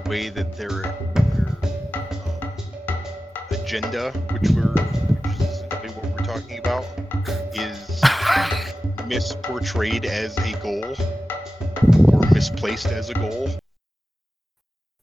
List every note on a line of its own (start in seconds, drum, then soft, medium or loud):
0.06 cowbell soft
0.06 djembe tone loud
0.21 bombo rim soft
0.21 djembe slap soft
0.21 djembe tone soft
0.21 shekere soft
0.37 bombo low medium
0.37 cowbell soft
0.37 djembe tone loud
0.37 djembe bass medium
0.53 djembe slap medium
0.53 shekere soft
0.69 djembe slap soft
0.69 djembe tone medium
0.69 djembe tone loud
0.69 shekere medium
0.84 bombo rim medium
0.84 cowbell soft
0.84 djembe tone loud
1.00 bombo low medium
1.00 djembe bass medium
1.16 bombo rim soft
1.16 cowbell soft
1.16 djembe slap loud
1.16 djembe bass soft
1.16 shekere soft
1.32 bombo rim soft
1.32 djembe slap medium
1.32 shekere soft
1.47 bombo rim soft
1.47 djembe slap medium
1.47 shekere soft
1.62 bombo rim soft
1.62 bombo low loud
1.62 cowbell medium
1.62 djembe slap medium
1.62 djembe tone medium
1.62 djembe tone loud
1.62 djembe bass medium
1.62 shekere medium
1.94 bombo rim medium
1.94 cowbell soft
1.94 djembe tone medium
2.11 djembe tone soft
2.11 djembe tone medium
2.11 shekere soft
2.26 bombo low medium
2.26 cowbell soft
2.26 djembe slap medium
2.26 djembe bass medium
2.26 shekere soft
2.42 bombo rim medium
2.42 djembe tone medium
2.58 djembe slap soft
2.58 djembe tone medium
2.58 shekere medium
2.73 cowbell soft
2.88 bombo rim loud
2.88 bombo low medium
2.88 djembe slap medium
2.88 djembe bass medium
3.05 cowbell soft
3.05 djembe tone medium
3.05 shekere soft
3.36 bombo rim medium
3.51 bombo rim soft
3.51 bombo low medium
3.51 cowbell medium
3.51 djembe slap medium
3.51 djembe tone medium
3.51 djembe bass medium
3.51 shekere medium
3.83 bombo rim medium
3.83 cowbell soft
3.83 djembe slap medium
3.99 djembe tone medium
3.99 shekere medium
4.14 bombo low medium
4.14 cowbell soft
4.14 djembe slap medium
4.14 djembe tone medium
4.14 djembe bass medium
4.14 shekere soft
4.29 bombo rim medium
4.29 djembe bass medium
4.46 djembe slap soft
4.46 djembe tone medium
4.46 shekere medium
4.62 cowbell soft
4.77 bombo rim medium
4.77 bombo low medium
4.77 djembe slap medium
4.77 djembe slap loud
4.77 djembe bass medium
4.93 cowbell soft
4.93 djembe tone medium
4.93 shekere soft
5.09 djembe tone medium
5.24 bombo rim medium
5.24 djembe bass medium
5.40 bombo rim soft
5.40 bombo low medium
5.40 cowbell medium
5.40 djembe slap medium
5.40 djembe tone medium
5.40 djembe bass medium
5.40 shekere medium
5.71 bombo rim medium
5.71 cowbell soft
5.71 djembe slap loud
5.88 djembe tone medium
5.88 shekere soft
6.03 bombo low medium
6.03 cowbell soft
6.03 djembe slap medium
6.03 djembe tone medium
6.03 djembe bass medium
6.03 shekere soft
6.18 bombo rim medium
6.18 djembe bass medium
6.35 djembe slap soft
6.35 djembe tone medium
6.35 shekere medium
6.51 cowbell soft
6.65 bombo rim medium
6.65 bombo low medium
6.65 djembe slap medium
6.65 djembe slap loud
6.65 djembe bass medium
6.81 cowbell soft
6.81 djembe tone medium
6.81 shekere soft
6.98 djembe tone medium
7.11 bombo rim medium
7.11 djembe bass medium
7.27 bombo rim soft
7.27 bombo low medium
7.27 cowbell medium
7.27 djembe slap medium
7.27 djembe tone medium
7.27 djembe bass medium
7.27 shekere medium
7.43 djembe slap soft
7.58 bombo rim medium
7.58 cowbell soft
7.58 djembe slap soft
7.74 djembe tone medium
7.74 shekere soft
7.89 bombo low medium
7.89 cowbell soft
7.89 djembe slap medium
7.89 djembe bass medium
8.05 bombo rim medium
8.21 djembe tone medium
8.21 shekere medium
8.36 bombo rim soft
8.36 cowbell soft
8.36 djembe tone loud
8.36 shekere soft
8.51 bombo rim medium
8.51 bombo low medium
8.51 djembe slap medium
8.51 djembe bass medium
8.67 cowbell soft
8.67 djembe slap soft
8.67 djembe tone medium
8.67 shekere soft
8.84 djembe bass medium
8.98 bombo rim medium
8.98 djembe slap medium
9.13 bombo rim soft
9.13 bombo low medium
9.13 cowbell medium
9.13 djembe slap medium
9.13 djembe tone medium
9.13 djembe bass medium
9.13 shekere medium
9.30 djembe slap medium
9.44 bombo rim medium
9.44 cowbell soft
9.61 djembe tone medium
9.61 djembe bass medium
9.61 shekere soft
9.75 bombo low medium
9.75 cowbell soft
9.75 djembe slap medium
9.75 djembe bass medium
9.75 shekere soft
9.91 bombo rim medium
9.91 djembe tone loud
10.07 djembe slap soft
10.07 djembe slap medium
10.07 djembe tone medium
10.07 shekere medium
10.22 cowbell soft
10.37 bombo rim medium
10.37 bombo low medium
10.37 djembe slap medium
10.37 djembe bass medium
10.53 cowbell soft
10.53 djembe slap medium
10.53 djembe tone medium
10.53 shekere soft
10.83 bombo rim medium
10.98 bombo rim soft
10.98 bombo low medium
10.98 cowbell medium
10.98 djembe slap medium
10.98 djembe tone medium
10.98 djembe bass medium
10.98 shekere medium
11.30 bombo rim medium
11.30 cowbell soft
11.46 djembe tone medium
11.46 shekere soft
11.60 bombo low medium
11.60 cowbell soft
11.60 djembe slap medium
11.60 djembe tone medium
11.60 djembe bass medium
11.60 shekere soft
11.76 bombo rim medium
11.76 djembe slap medium
11.92 djembe slap soft
11.92 djembe slap medium
11.92 djembe tone medium
11.92 shekere medium
12.08 cowbell soft
12.22 bombo rim medium
12.22 bombo low medium
12.22 djembe slap medium
12.22 djembe bass medium
12.39 cowbell soft
12.39 djembe tone medium
12.39 shekere soft
12.54 djembe tone medium
12.69 bombo rim medium
12.69 djembe slap medium
12.85 bombo rim soft
12.85 bombo low medium
12.85 cowbell medium
12.85 djembe slap medium
12.85 djembe tone medium
12.85 djembe bass medium
12.85 shekere medium
13.15 bombo rim medium
13.15 cowbell medium
13.15 djembe bass medium
13.30 djembe tone medium
13.30 shekere soft
13.45 bombo low medium
13.45 cowbell soft
13.45 djembe slap medium
13.45 djembe tone medium
13.45 djembe bass medium
13.45 shekere soft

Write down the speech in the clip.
way that their their um, agenda, which we're which is essentially what we're talking about, is misportrayed as a goal or misplaced as a goal.